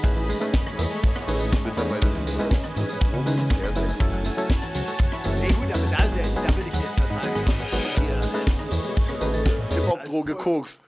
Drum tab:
RD |x---x---x---x---|x---x---x---x---|x---x---x---x---|x---x---x---x---|
HH |--o---o---o---o-|--o---o---o---o-|--o---o---o---o-|--o---o---o---o-|
TB |x-xxx-xxx-xxx-xx|x-xxx-xxx-xxx-xx|x-xxx-xxx-xxx-xx|x-xxx-xxx-xxx-xx|
SD |----or---r--o---|----or-----ror--|----or---r--o---|----or-----ror--|
BD |o---o---o---o---|o---o---o---o---|o---o---o---o---|o---o---o---o---|

RD |x---x---x---x---|
HH |--o---o---o---o-|
TB |x-xxx-xxx-xxx-xx|
SD |----or---r--o---|
BD |o---o---o---o---|